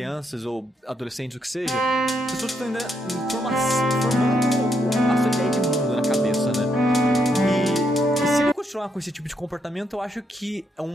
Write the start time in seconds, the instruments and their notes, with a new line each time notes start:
1.68 ambient pad C3 A3 E4 A4, cello C4, closed hi-hat
1.81 ambient pad D5
1.88 ambient pad G5
2.08 closed hi-hat
2.29 closed hi-hat
2.39 closed hi-hat
2.49 closed hi-hat
2.80 closed hi-hat
2.89 closed hi-hat
2.98 ambient pad C6
3.10 closed hi-hat
3.30 closed hi-hat
3.50 cello C4
3.70 closed hi-hat
3.91 closed hi-hat
4.01 closed hi-hat
4.11 cello B3, closed hi-hat
4.42 closed hi-hat
4.52 closed hi-hat
4.60 ambient pad A5
4.72 closed hi-hat
4.92 cello B3, ambient pad D4, closed hi-hat
5.33 closed hi-hat
5.53 closed hi-hat
5.64 closed hi-hat
5.73 closed hi-hat
6.01 ambient pad B5, closed hi-hat
6.14 closed hi-hat
6.34 closed hi-hat
6.54 closed hi-hat
6.74 cello B3
6.95 closed hi-hat
7.15 closed hi-hat
7.26 closed hi-hat
7.35 cello G3, closed hi-hat
7.66 closed hi-hat
7.76 closed hi-hat
7.96 closed hi-hat
8.16 ambient pad A2 G3, cello D4, closed hi-hat